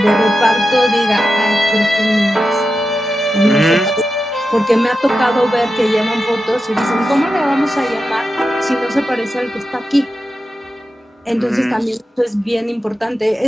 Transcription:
Already playing: grand piano E2 G#3 D4 B4
0.05 grand piano E2 G#3 D4 B4, violin G#5
1.17 grand piano E2 G#3 D4 B4, violin E5
2.34 grand piano E2 A3 C4 A4, violin D5
4.34 violin C5
5.09 grand piano E2 A3 C4 A4, violin A4
6.74 grand piano E1 B1, violin G4
8.38 grand piano E4 G4 B4

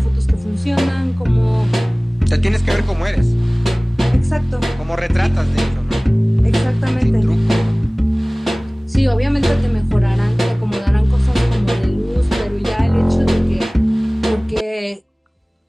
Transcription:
Already playing: upright bass C2
0.29 upright bass F2, brush sweep, kick
0.77 snare, hi-hat pedal
1.25 upright bass A#1, brush sweep, kick
1.73 snare, hi-hat pedal
2.21 upright bass F1, brush sweep, kick
2.69 snare, hi-hat pedal
3.17 upright bass A#1, brush sweep, kick
3.65 snare, hi-hat pedal
3.98 upright bass B1, snare
4.14 upright bass F1, brush sweep, kick
4.62 snare, hi-hat pedal
5.10 upright bass F1, brush sweep, kick
5.57 snare, hi-hat pedal
5.91 upright bass C2, snare
6.06 upright bass A1, brush sweep, kick
6.38 kick
6.53 snare, hi-hat pedal
6.86 snare
7.02 upright bass A1, brush sweep, kick
7.50 snare, hi-hat pedal
7.83 upright bass A2
7.98 upright bass D2, brush sweep, kick
8.46 snare, hi-hat pedal
8.94 upright bass G1, brush sweep, kick
9.43 upright bass F1, snare, hi-hat pedal
9.91 upright bass A#1, brush sweep, kick
10.39 snare, hi-hat pedal
10.72 muted upright bass stroke, snare
10.87 upright bass C2, brush sweep, kick
11.35 upright bass A#1, snare, hi-hat pedal
11.51 snare
11.67 snare
11.83 upright bass G1, brush sweep, kick
12.16 kick
12.31 snare, hi-hat pedal
12.64 snare
12.79 upright bass F1, brush sweep, kick
13.27 snare, hi-hat pedal
13.60 muted upright bass stroke, snare
13.75 upright bass D2, brush sweep, kick
14.23 snare, hi-hat pedal
14.56 muted upright bass stroke, snare

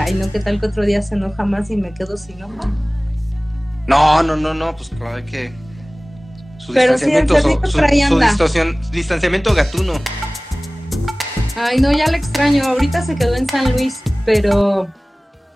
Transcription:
Already playing: upright bass A1
0.07 shaker
0.23 shaker
0.35 upright bass A1
2.63 upright bass A1
4.92 upright bass A1
7.21 upright bass A1
9.49 upright bass A1, kick, crash, shaker
9.77 kick, shaker
9.94 upright bass A1, shaker
10.06 finger snap, shaker
10.22 low woodblock, shaker
10.35 shaker
10.51 upright bass E2, shaker
10.63 shaker
10.92 upright bass G1, shaker
11.08 low woodblock, shaker
11.20 finger snap, shaker
11.37 upright bass A1, shaker
11.49 shaker
11.65 shaker
11.78 upright bass A1, kick, shaker
11.94 finger snap, low woodblock
12.06 kick, shaker
12.23 upright bass A1, shaker
12.35 finger snap, shaker
12.51 shaker
12.63 shaker
12.79 upright bass E2, low woodblock, shaker
12.92 shaker
13.21 upright bass G1, kick, shaker
13.37 shaker
13.49 finger snap, shaker
13.65 upright bass A1, low woodblock, shaker
13.78 shaker
13.94 shaker
14.06 upright bass A1, kick, shaker
14.35 kick, shaker
14.51 upright bass A1, low woodblock, shaker

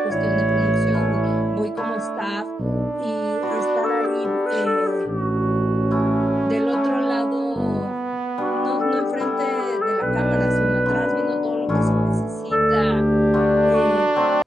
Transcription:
Already playing: hammered dulcimer G3, trombone F#4, clarinet D5
0.11 tuba A1, trombone E4, clarinet C#5
0.94 hammered dulcimer A3 C#4 E4, trombone E4
1.77 hammered dulcimer A3 E4 C#5, trombone D4
2.18 trombone E4
2.59 tuba B1, trombone D4
3.42 hammered dulcimer B3 D4 F#4, clarinet F#4
3.50 clarinet E4
3.56 clarinet F#4
3.84 clarinet A4
4.05 clarinet G4
4.24 hammered dulcimer B3 D4 A4
4.46 clarinet B4
4.66 clarinet A4
4.87 clarinet G4
5.06 tuba A1, trombone C#4, clarinet F#4
5.91 hammered dulcimer A3 C#4 E4
6.72 hammered dulcimer A3 C#4 E4
7.54 tuba G1, trombone B3
8.38 hammered dulcimer G3 B3 D4, clarinet F#4
8.80 clarinet A4
9.00 clarinet G4
9.12 clarinet B4
9.19 hammered dulcimer G3 B3 E4, clarinet A4
9.60 clarinet G4
9.82 clarinet A4
10.02 tuba B1, trombone D4, clarinet B4
10.86 hammered dulcimer D3 F#3 B3, trombone C#4
11.27 trombone B3
11.68 tuba A1, hammered dulcimer E3 A3 C#4, trombone A3
12.51 tuba D2, trombone D4, clarinet A4
12.83 clarinet A4
12.91 clarinet G4
13.34 hammered dulcimer D3 A3 D4
13.74 clarinet F#4
14.16 hammered dulcimer F#3 A3 C4, clarinet F#4

